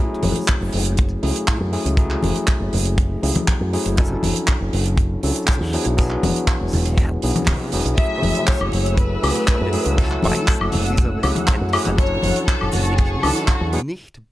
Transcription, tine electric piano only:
Already playing: F#3 A3
0.00 C#4 E4 G#4
1.23 F#3 A3 C#4 E4 G#4
1.72 F#3 A3 C#4 E4 G#4
1.97 F#3 A3 C#4 E4 G#4
3.22 F#3 A3 C#4 E4 G#4
3.73 F#3 A3 C#4 E4 G#4
3.97 F#3 C#4 D4 E4 A4
5.23 F#3 C#4 D4 E4 A4
5.73 F#3 B3 D4 E4 G#4
5.97 F#3 B3 D4 E4 G#4
7.23 F#3 B3 D4 E4 G#4
7.73 F#3 B3 D4 E4 G#4
7.97 F#3 A3 C#4 E4 G#4
9.22 F#3 A3 C#4 E4 G#4
9.73 F#3 A3 C#4 E4 G#4
9.97 F#3 A3 C#4 E4 A4
11.22 F#3 A3 C#4 E4 G#4
11.73 F#3 A3 C#4 E4 G#4
11.97 F#3 C#4 D4 E4 A4
13.22 F#3 C#4 D4 E4 A4
13.73 F#3 B3 D4 E4 G#4

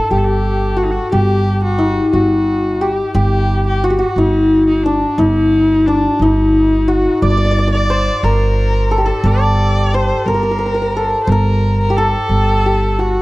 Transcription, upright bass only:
0.10 G1
1.13 G1
2.13 G1
3.15 G1
4.16 G1
5.18 G1
6.19 G1
7.22 G1
8.23 G1
9.24 G1
10.26 G1
11.27 G1
12.29 G1

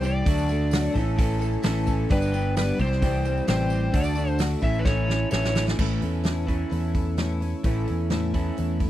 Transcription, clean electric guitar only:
Already playing: E3
0.02 G3 C4 G4
0.25 D3 A3 D4 F#4
0.49 A3 D4 F#4
0.94 A2 E3 A3 C#4 A4
1.16 A2 E3 A3 C#4 A4
1.39 A3 C#4 A4
1.62 E3 A3 C#4 A4
1.87 A3 C#4 A4
2.09 G2 D3 G3 B3 D4 G4
2.32 G3 B3 D4 G4
2.79 C3 E3 G3 C4 G4
3.01 C3 E3 G3 C4 G4
3.25 G3 C4 G4
3.47 E3 G3 C4 G4
3.71 G3 C4 G4
3.92 D3 A3 D4 F#4
4.15 A3 D4 F#4
4.62 A2 E3 A3 C#4 E4
4.85 A2 E3 A3 C#4 E4
5.08 A3 C#4 E4
5.32 E3 A3 C#4 E4
5.54 A3 C#4 E4
5.76 A2 E3 A3 C#4 E4
6.47 A2 E3 A3 C#4 E4
7.64 A2 E3 A3 C#4 E4
8.34 A2 E3 A3 C#4 E4

